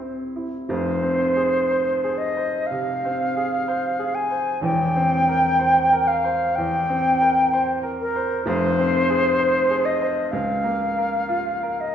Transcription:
Already playing: grand piano C2 E4 G4, flute C5
0.00 grand piano C4
0.36 grand piano E4
0.69 grand piano F1 F2, flute C5
1.03 grand piano C4
1.36 grand piano G#4
1.71 grand piano C5
2.04 grand piano G#4
2.17 flute D#5
2.37 grand piano C5
2.66 flute F5
2.71 grand piano C3
3.05 grand piano C4
3.37 grand piano G#4
3.68 grand piano C5
3.99 grand piano G#4
4.15 flute G#5
4.31 grand piano C5
4.61 grand piano E1 E2, flute G5
4.96 grand piano C4
5.28 grand piano A#4
5.59 grand piano C5
5.92 grand piano A#4
6.07 flute F5
6.24 grand piano C5
6.55 grand piano E2, flute G5
6.89 grand piano C4
7.21 grand piano A#4
7.53 grand piano C5
7.83 grand piano A#4
8.01 flute A#4
8.16 grand piano C5
8.46 grand piano F1 F2, flute C5
8.79 grand piano C4
9.10 grand piano G#4
9.39 grand piano C5
9.70 grand piano G#4
9.85 flute D#5
10.02 grand piano C5
10.31 grand piano C#2, flute F5
10.64 grand piano A#3
10.98 grand piano A#4
11.29 grand piano F4
11.63 grand piano A#4
11.81 flute D#5

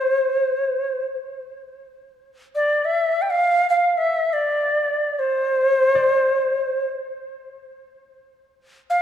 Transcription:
Already playing: native american-style wooden flute C5
2.55 native american-style wooden flute D5
2.85 native american-style wooden flute E5
3.22 native american-style wooden flute G5
3.30 native american-style wooden flute F5
3.70 native american-style wooden flute F5
3.98 native american-style wooden flute E5
4.33 native american-style wooden flute D5
5.19 native american-style wooden flute C5
5.95 harp D5
8.90 native american-style wooden flute F5

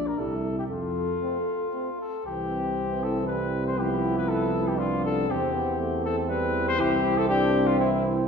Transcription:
Already playing: bass trombone A#1, french horn D4
0.07 trumpet A#4
0.18 bass trombone C2, trombone G3, french horn E4, flugelhorn E4, trumpet A4
0.59 trumpet G4
0.70 bass trombone F2, trumpet F4, french horn A4
1.22 trombone A3, flugelhorn C4
1.73 trombone A3, flugelhorn C4
2.01 trumpet A4
2.26 bass trombone C2, trombone E3, french horn E3, flugelhorn C4, trumpet G4
3.03 trumpet A4
3.27 trombone G3, trumpet B4
3.67 trumpet C5
3.77 french horn F3, flugelhorn B3, trombone E4, trumpet G4
4.18 trumpet B4
4.29 trumpet A4
4.68 trumpet G4
4.78 trombone D4, trumpet F4
5.05 trumpet A4
5.29 bass trombone E2, french horn E3, trombone C4, flugelhorn C4, trumpet G4
5.54 trombone B3
5.79 trombone A3
6.05 trumpet A4
6.29 trombone G3, trumpet B4
6.68 trumpet C5
6.79 bass trombone C2, trombone E4, trumpet G4
7.17 trumpet A4
7.29 trombone D4, trumpet G4
7.67 trumpet F4
7.79 trombone C4, trumpet E4
8.03 trombone E4

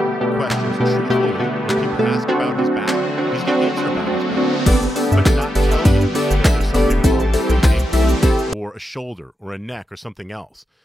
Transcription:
Already playing: analog polysynth B2 A3 B3 G4, supersaw synth D3 G3 A3 B3 G4
0.21 analog polysynth B2 A3 B3 G4
0.50 analog polysynth B2 A3 B3 G4, clap
0.80 analog polysynth B2 A3 B3 G4
1.10 analog polysynth B2 A3 B3 G4
1.39 analog polysynth B2 A3 B3 F#4
1.69 analog polysynth B2 A3 B3 G4, clap
1.99 analog polysynth B2 A3 B3 A4
2.28 supersaw synth F#3 C4 F#4, analog polysynth C4 D4 F#4, riser
2.58 analog polysynth C4 D4 F#4
2.88 analog polysynth C4 D4 F#4, clap
3.18 analog polysynth C4 D4 F#4
3.47 analog polysynth C4 D4 F#4
3.77 analog polysynth C4 D4 F#4
4.07 analog polysynth C4 D4 F#4
4.37 analog polysynth C4 D4 F#4
4.66 analog synth bass G1, supersaw synth D3 G3 A3 B3 G4, analog polysynth B3 D4 G4 A4, analog synth lead D5, kick, closed hi-hat, crash, tambourine, shaker
4.82 shaker
4.96 analog polysynth B3 D4 G4 A4, open hi-hat, tambourine, shaker
5.12 analog synth bass G2, analog synth lead E5, shaker
5.26 analog polysynth B3 D4 G4 A4, analog synth lead D5, kick, clap, closed hi-hat, tambourine, shaker
5.42 shaker
5.55 analog synth bass G1, analog polysynth B3 D4 G4 A4, open hi-hat, tambourine, shaker
5.71 analog synth lead E5, shaker
5.85 analog synth bass G2, analog polysynth B3 D4 G4 B4, kick, closed hi-hat, tambourine, shaker
6.01 shaker
6.15 analog polysynth B3 D4 G4 A4, analog synth lead D5, open hi-hat, tambourine, shaker
6.31 analog synth bass G1, shaker
6.44 analog polysynth B3 D4 G4 A4, analog synth lead E5, kick, clap, closed hi-hat, tambourine, shaker
6.60 analog synth bass G1, shaker
6.74 analog synth bass F#1, analog polysynth B3 D4 G4 A4, analog synth lead D5, open hi-hat, tambourine, shaker
6.90 analog synth bass E1, shaker
7.04 analog synth bass A1, supersaw synth E3 A3 C4 G4, analog polysynth C4 E4 G4 A4, kick, closed hi-hat, tambourine, shaker
7.20 analog synth lead A5, shaker
7.33 analog polysynth C4 E4 G4 A4, open hi-hat, tambourine, shaker
7.49 analog synth bass B1, analog synth lead G5, tambourine, shaker
7.63 analog synth bass C2, analog polysynth C4 E4 G4 C5, kick, clap, closed hi-hat, tambourine, shaker
7.79 shaker
7.93 analog synth bass B1, analog polysynth C4 E4 G4 A4, analog synth lead E5, open hi-hat, tambourine, shaker
8.09 shaker
8.23 analog polysynth C4 E4 G4 A4, kick, closed hi-hat, tambourine, shaker
8.39 shaker

